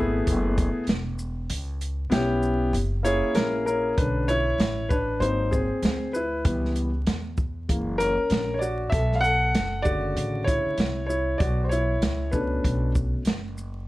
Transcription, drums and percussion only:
0.27 kick, closed hi-hat
0.58 kick, closed hi-hat, shaker
0.87 snare, closed hi-hat
1.19 shaker
1.50 closed hi-hat
1.81 closed hi-hat, shaker
2.12 snare, closed hi-hat
2.43 shaker
2.74 closed hi-hat
3.05 closed hi-hat, shaker
3.35 snare, closed hi-hat
3.67 shaker
3.98 kick, closed hi-hat
4.29 closed hi-hat, shaker
4.60 snare, closed hi-hat
4.90 kick, shaker
5.22 closed hi-hat
5.53 kick, shaker
5.82 snare, closed hi-hat
6.14 shaker
6.45 kick, closed hi-hat
6.65 snare
6.76 closed hi-hat, shaker
7.07 snare, closed hi-hat
7.37 kick, shaker
7.69 kick, closed hi-hat
8.00 closed hi-hat, shaker
8.30 snare, closed hi-hat
8.62 shaker
8.92 kick, closed hi-hat
9.12 snare
9.24 closed hi-hat, shaker
9.55 snare, closed hi-hat
9.85 kick, shaker
10.17 closed hi-hat
10.48 kick, closed hi-hat, shaker
10.78 snare, closed hi-hat
11.10 shaker
11.40 kick, closed hi-hat
11.72 closed hi-hat, shaker
12.02 snare, closed hi-hat
12.33 kick, shaker
12.64 kick, closed hi-hat
12.95 kick, shaker
13.25 snare, closed hi-hat
13.58 shaker

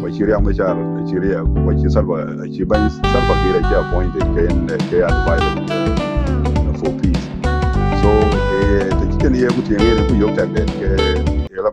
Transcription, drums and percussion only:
4.21 kick, closed hi-hat
4.50 kick, closed hi-hat
4.69 closed hi-hat
4.80 snare, closed hi-hat
5.09 kick, closed hi-hat
5.28 kick, closed hi-hat
5.38 kick, closed hi-hat
5.68 closed hi-hat
5.86 kick, closed hi-hat
5.97 snare, closed hi-hat
6.27 closed hi-hat
6.46 closed hi-hat
6.56 kick, closed hi-hat
6.85 closed hi-hat
7.03 kick, closed hi-hat
7.14 snare, closed hi-hat
7.44 closed hi-hat
7.62 kick, closed hi-hat
7.73 closed hi-hat
8.03 kick, closed hi-hat
8.21 kick, closed hi-hat
8.32 snare, closed hi-hat
8.62 kick, closed hi-hat
8.81 closed hi-hat
8.91 kick, closed hi-hat
9.20 kick, closed hi-hat
9.39 closed hi-hat
9.49 snare, closed hi-hat
9.79 kick, closed hi-hat
9.98 kick, closed hi-hat
10.09 kick, closed hi-hat
10.39 closed hi-hat
10.57 kick, closed hi-hat
10.68 snare, closed hi-hat
10.98 closed hi-hat
11.16 closed hi-hat
11.27 kick, closed hi-hat

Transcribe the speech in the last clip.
what you react much as chiri what you salva chi ban salva kira chi appointed can can advised uh, uh, for peace. So eh te chiten ye kuti ngene ku yok tag that ke ela